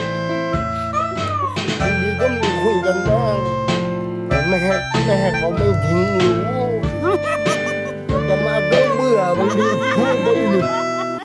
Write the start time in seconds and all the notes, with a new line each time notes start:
Already playing: A1 A2 E3 G3 C4 E4 C5
0.29 C4 E4
0.53 E2 A2 E5, kick, closed hi-hat
0.92 E5, closed hi-hat
1.15 G2, snare
1.56 snare
1.68 snare
1.79 F1 F2 D5 E5 G5, kick, closed hi-hat, splash
2.19 D5 E5 G5, closed hi-hat
2.42 F3 G3 C4 F4 A5, snare, closed hi-hat
2.82 F5
3.05 C2 A2 C5, kick, closed hi-hat
3.45 closed hi-hat
3.68 F3 G3 C4 F4, snare, closed hi-hat
4.31 C2 C3 D5 E5 G5, kick, closed hi-hat
4.70 D5 E5 G5, closed hi-hat
4.93 C2 E3 A3 C4 E4 A5, snare, closed hi-hat
5.34 G5
5.51 D#5
5.57 B1 G2 E5, kick, closed hi-hat
5.96 closed hi-hat
6.20 A1 E3 A3 C4 E4, snare, closed hi-hat
6.83 G1 G2 D5, kick, closed hi-hat
7.22 closed hi-hat
7.45 D3 G3 B3 G4, snare, closed hi-hat
8.09 D2 D3 D5, kick, closed hi-hat
8.48 closed hi-hat
8.72 D3 G3 B3 G4, snare, closed hi-hat
8.93 C5
9.34 A2 C5
9.96 E3 G3 C4 E4
10.35 C4 E4
10.59 B2 E5